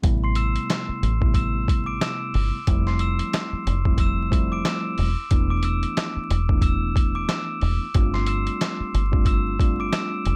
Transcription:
0.02 0.56 A1 loud
0.02 1.10 C3 loud
0.02 1.10 G3 medium
0.02 1.10 A3 medium
0.02 1.11 B3 medium
0.02 1.11 E4 loud
0.02 kick loud
0.02 closed hi-hat medium
0.24 0.36 C6 medium
0.24 0.36 C7 medium
0.35 1.31 E6 medium
0.35 1.32 E7 medium
0.35 closed hi-hat medium
0.56 closed hi-hat medium
0.70 snare loud
0.70 closed hi-hat medium
0.89 muted fingered electric bass stroke medium
1.03 1.98 A1 medium
1.03 closed hi-hat medium
1.20 2.57 C3 loud
1.20 2.57 G3 medium
1.20 2.57 A3 medium
1.20 2.57 B3 medium
1.20 2.57 E4 loud
1.20 kick medium
1.34 1.84 E6 medium
1.34 1.84 E7 medium
1.34 kick loud
1.34 closed hi-hat medium
1.68 kick loud
1.68 closed hi-hat medium
1.86 1.99 D6 medium
1.86 2.00 D7 medium
2.01 2.31 E6 medium
2.01 2.32 E7 medium
2.01 snare loud
2.01 closed hi-hat medium
2.34 2.50 G1 medium
2.34 open hi-hat soft
2.67 3.20 F1 loud
2.67 3.75 F3 loud
2.67 3.75 G3 medium
2.67 3.75 A3 medium
2.67 3.75 C4 medium
2.67 3.75 E4 loud
2.67 kick loud
2.67 closed hi-hat medium
2.87 2.99 C6 medium
2.87 3.00 C7 medium
2.87 snare soft
2.99 3.95 E6 medium
2.99 3.96 E7 medium
2.99 closed hi-hat medium
3.19 closed hi-hat medium
3.33 snare loud
3.33 closed hi-hat medium
3.53 muted fingered electric bass stroke soft
3.67 4.61 F1 loud
3.67 closed hi-hat medium
3.85 4.29 F3 loud
3.85 4.29 G3 medium
3.85 4.29 A3 medium
3.85 4.29 C4 medium
3.85 4.29 E4 loud
3.85 kick medium
3.98 4.48 E6 medium
3.98 4.49 E7 medium
3.98 kick loud
3.98 closed hi-hat loud
4.31 5.09 F3 loud
4.31 5.09 G3 medium
4.31 5.09 A3 medium
4.31 5.09 C4 medium
4.31 5.09 E4 loud
4.31 kick loud
4.31 closed hi-hat medium
4.52 4.64 D6 medium
4.52 4.65 D7 medium
4.65 4.95 E6 medium
4.65 4.96 E7 medium
4.65 snare loud
4.65 closed hi-hat medium
4.98 5.13 E1 medium
4.98 open hi-hat soft
5.31 5.84 E1 loud
5.31 6.38 E3 medium
5.31 6.38 A3 medium
5.31 6.39 B3 medium
5.31 6.39 D4 medium
5.31 6.39 E4 loud
5.31 kick loud
5.31 closed hi-hat medium
5.50 5.63 D6 medium
5.50 5.63 D7 medium
5.63 6.59 E6 medium
5.63 6.60 E7 medium
5.63 closed hi-hat medium
5.83 closed hi-hat medium
5.97 snare loud
5.97 closed hi-hat medium
6.16 muted fingered electric bass stroke soft
6.30 7.25 E1 medium
6.30 closed hi-hat medium
6.49 7.85 E3 loud
6.49 7.85 A3 medium
6.49 7.85 B3 medium
6.49 7.85 D4 medium
6.49 7.85 E4 loud
6.49 kick medium
6.61 7.11 E6 medium
6.61 7.12 E7 medium
6.61 kick medium
6.61 closed hi-hat loud
6.96 kick loud
6.96 closed hi-hat medium
7.15 7.28 D6 medium
7.15 7.28 D7 medium
7.29 7.58 E6 medium
7.29 7.59 E7 medium
7.29 snare loud
7.29 closed hi-hat medium
7.61 7.77 E1 loud
7.61 open hi-hat soft
7.94 8.48 G1 loud
7.94 9.02 G3 loud
7.94 9.02 A3 medium
7.94 9.02 C4 medium
7.94 9.02 D4 medium
7.94 9.03 F4 loud
7.94 kick loud
7.94 closed hi-hat medium
8.14 8.26 C6 medium
8.14 8.27 C7 medium
8.14 snare soft
8.26 9.23 E6 medium
8.26 9.23 E7 medium
8.26 closed hi-hat medium
8.47 closed hi-hat medium
8.61 snare loud
8.61 closed hi-hat medium
8.80 muted fingered electric bass stroke soft
8.94 9.89 G1 loud
8.94 closed hi-hat medium
9.11 9.56 G3 loud
9.11 9.56 A3 medium
9.11 9.56 C4 medium
9.11 9.56 D4 loud
9.11 9.56 F4 loud
9.11 kick medium
9.25 9.75 E6 medium
9.25 9.76 E7 medium
9.25 kick loud
9.25 closed hi-hat medium
9.60 10.36 G3 medium
9.60 10.36 A3 medium
9.60 10.36 C4 medium
9.60 10.36 D4 medium
9.60 10.36 F4 loud
9.60 kick loud
9.60 closed hi-hat medium
9.80 9.92 D6 medium
9.80 9.92 D7 medium
9.92 10.22 E6 medium
9.92 10.23 E7 medium
9.92 snare loud
9.92 closed hi-hat medium
10.25 10.36 F1 loud
10.25 closed hi-hat medium

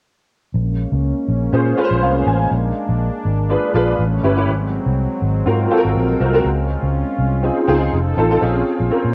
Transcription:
0.54 0.84 A#1 loud
0.54 3.95 G#3 medium
0.54 3.95 A#3 medium
0.54 2.49 C#4 medium
0.92 1.12 C#2 medium
1.28 1.48 A#1 medium
1.52 1.72 A#2 medium
1.52 1.72 C#4 medium
1.52 1.72 F4 medium
1.52 1.72 G#4 medium
1.52 1.72 C5 medium
1.77 2.16 C#4 medium
1.77 2.16 F4 medium
1.77 2.16 G#4 medium
1.77 1.84 B4 medium
1.84 2.19 C5 loud
1.90 2.02 A#1 medium
2.02 2.21 C2 medium
2.02 2.25 F5 medium
2.26 2.46 A1 medium
2.26 2.73 G#5 medium
2.51 2.71 A#1 medium
2.51 3.97 D4 medium
2.89 3.08 A#1 medium
3.25 3.55 G#1 medium
3.49 3.69 D4 medium
3.49 3.69 F4 medium
3.49 3.69 G#4 medium
3.49 3.69 B4 medium
3.74 3.94 A#1 medium
3.74 3.99 D4 medium
3.74 3.99 F4 medium
3.74 3.99 G#4 medium
3.74 3.99 B4 loud
3.99 4.18 A1 medium
3.99 4.48 G3 medium
3.99 4.48 A3 medium
3.99 4.48 C#4 medium
4.23 4.48 G1 medium
4.23 4.33 C#4 medium
4.23 4.34 E4 medium
4.23 4.34 G4 medium
4.23 4.34 B4 medium
4.37 4.48 C#4 medium
4.37 4.48 E4 medium
4.37 4.48 G4 medium
4.37 4.48 B4 medium
4.48 4.78 G#1 loud
4.48 6.43 F#3 medium
4.48 7.89 G#3 medium
4.48 8.38 C4 medium
4.86 5.06 C2 medium
5.22 5.41 G#1 medium
5.46 5.66 G#2 loud
5.46 5.65 C4 medium
5.46 5.66 F4 medium
5.46 5.66 F#4 medium
5.46 5.66 A#4 medium
5.70 6.09 C4 medium
5.70 6.10 F4 medium
5.70 6.10 F#4 medium
5.70 5.78 A4 medium
5.77 6.13 A#4 loud
5.85 5.93 G#1 medium
5.95 6.15 A#1 medium
6.20 6.40 C2 medium
6.20 6.30 C4 medium
6.20 6.30 F4 medium
6.20 6.31 F#4 medium
6.20 6.31 A#4 medium
6.33 6.45 C4 medium
6.33 6.45 F4 medium
6.33 6.45 F#4 medium
6.33 6.45 A#4 loud
6.44 6.75 C#2 medium
6.44 7.91 C#4 medium
6.44 7.91 F4 medium
6.82 7.02 C#2 medium
7.18 7.49 C2 medium
7.43 7.62 C4 medium
7.43 7.63 D#4 medium
7.43 7.63 F4 medium
7.43 7.63 G#4 medium
7.67 7.87 C#2 medium
7.67 7.92 C4 medium
7.67 7.92 D#4 medium
7.67 7.93 F4 medium
7.67 7.93 G#4 loud
7.92 8.12 F1 medium
7.92 8.41 F3 medium
7.92 8.41 D#4 medium
7.92 8.41 A4 medium
8.17 8.37 A1 medium
8.17 8.27 C4 medium
8.17 8.27 D#4 medium
8.17 8.28 F4 medium
8.17 8.28 A4 medium
8.30 8.39 C4 medium
8.30 8.42 D#4 medium
8.30 8.40 F4 medium
8.30 8.42 A4 medium
8.41 8.61 A#1 medium
8.41 8.80 C4 medium
8.41 8.80 C#4 medium
8.41 8.81 F4 medium
8.41 8.81 G#4 medium
8.80 8.89 A#1 medium
8.90 9.14 C4 medium
8.90 9.14 C#4 medium
8.90 9.14 F4 medium
8.90 9.14 A#4 medium
8.90 muted fingered electric bass stroke soft
9.05 9.13 A#2 medium

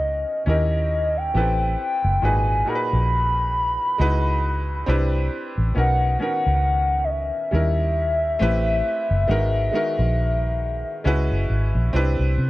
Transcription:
0.00 0.24 C#2 medium
0.00 0.47 B3 medium
0.00 0.46 C#4 medium
0.00 0.47 D#4 medium
0.00 0.47 F#4 medium
0.00 0.48 A#4 medium
0.00 0.43 D#5 medium
0.46 1.31 D#2 medium
0.46 1.22 C#4 medium
0.46 1.22 D#4 medium
0.46 1.22 E4 medium
0.46 1.23 G4 medium
0.46 1.23 A#4 medium
0.46 1.19 D#5 medium
1.17 1.79 G5 loud
1.34 1.75 A1 loud
1.34 1.41 B3 medium
1.34 2.10 E4 medium
1.34 2.11 G4 medium
1.34 2.11 A4 medium
1.34 2.11 B4 medium
1.40 2.13 C4 medium
1.80 2.25 G5 loud
2.04 2.21 F#1 medium
2.22 2.63 G#1 loud
2.22 2.60 A#2 medium
2.22 2.60 D#4 medium
2.22 2.61 F#4 medium
2.22 2.61 G#4 medium
2.22 2.61 B4 medium
2.22 2.70 G#5 loud
2.66 3.98 A#2 medium
2.66 3.98 D#4 medium
2.66 3.99 F#4 medium
2.66 4.00 G#4 medium
2.66 2.75 A#4 medium
2.66 5.32 B5 loud
2.75 4.00 B4 medium
2.93 3.77 A#1 medium
3.98 4.83 C#2 loud
3.98 4.74 G#3 medium
3.98 4.75 D#4 medium
3.98 4.75 E4 medium
3.98 4.75 F#4 medium
3.98 4.76 B4 loud
4.86 5.28 C2 medium
4.86 5.62 C4 medium
4.86 5.63 D4 medium
4.86 5.63 E4 medium
4.86 5.64 G4 medium
4.86 5.64 B4 loud
5.58 5.74 A1 medium
5.75 6.16 B1 medium
5.75 6.13 B3 medium
5.75 6.13 C#4 medium
5.75 6.14 D#4 medium
5.75 6.14 F#4 medium
5.75 6.14 A#4 medium
5.75 6.18 F#5 loud
6.19 7.52 D#3 medium
6.19 7.51 B3 medium
6.19 7.51 C#4 medium
6.19 7.53 F#4 medium
6.19 7.53 A#4 medium
6.19 7.06 F#5 loud
6.46 7.30 C#2 medium
7.04 7.11 D#5 medium
7.10 11.94 E5 loud
7.51 8.37 D#2 loud
7.51 8.27 G3 medium
7.51 8.28 C#4 medium
7.51 8.28 D#4 medium
7.51 8.28 E4 medium
7.51 8.29 A#4 medium
8.39 8.81 A1 loud
8.39 9.15 A3 medium
8.39 9.16 C4 medium
8.39 9.16 E4 medium
8.39 9.16 G4 medium
8.39 9.17 B4 loud
9.11 9.27 F#1 medium
9.28 9.69 G#1 loud
9.28 9.66 D#3 medium
9.28 9.66 G#3 medium
9.28 9.66 B3 medium
9.28 9.67 F#4 medium
9.28 9.67 A#4 loud
9.72 11.05 D#3 medium
9.72 11.03 G#3 medium
9.72 11.05 B3 medium
9.72 11.05 F#4 medium
9.72 11.06 A#4 loud
9.99 10.83 A#1 loud
11.04 11.28 C#2 loud
11.04 11.80 G#3 medium
11.04 11.80 C#4 medium
11.04 11.81 E4 medium
11.04 11.81 F#4 medium
11.04 11.82 B4 loud
11.31 11.48 F#1 medium
11.50 11.72 G#1 medium
11.75 11.91 A#1 loud
11.93 12.17 C2 medium
11.93 12.49 C4 medium
11.93 12.49 D4 medium
11.93 12.49 E4 medium
11.93 12.49 G4 medium
11.93 12.49 B4 loud
12.19 12.36 C2 medium
12.38 12.49 C3 medium

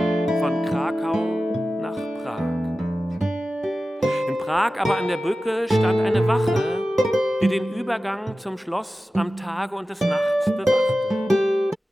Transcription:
0.00 0.64 F2 medium
0.00 0.70 F3 soft
0.00 1.12 A3 soft
0.00 1.96 D4 soft
0.00 0.28 F4 medium
0.28 2.77 E4 medium
0.71 1.45 F3 medium
1.14 3.15 A3 soft
1.54 2.28 C3 medium
1.97 3.16 D4 soft
2.38 2.78 E2 medium
2.79 3.20 F2 medium
3.21 3.95 G2 medium
3.21 6.47 D4 medium
3.63 4.02 G4 soft
4.03 4.78 D3 medium
4.03 4.85 C5 loud
4.85 5.62 D3 medium
4.85 5.70 A#4 loud
5.70 6.13 A2 medium
5.70 6.55 A4 medium
6.14 6.56 A#2 medium
6.47 6.55 F4 medium
6.56 7.32 C3 medium
6.56 7.83 G4 medium
6.98 7.04 C5 medium
7.05 7.12 A#4 medium
7.13 10.01 C5 medium
7.42 8.18 G3 medium
8.27 9.06 C3 medium
9.15 9.94 G3 medium
10.01 10.79 F3 medium
10.01 10.66 D5 loud
10.47 11.09 A3 medium
10.67 11.76 C5 loud
10.89 11.63 C3 medium
11.10 11.30 A3 soft
11.30 11.76 A3 medium
11.30 11.71 G4 medium
11.72 11.76 F3 medium
11.72 11.76 A4 medium

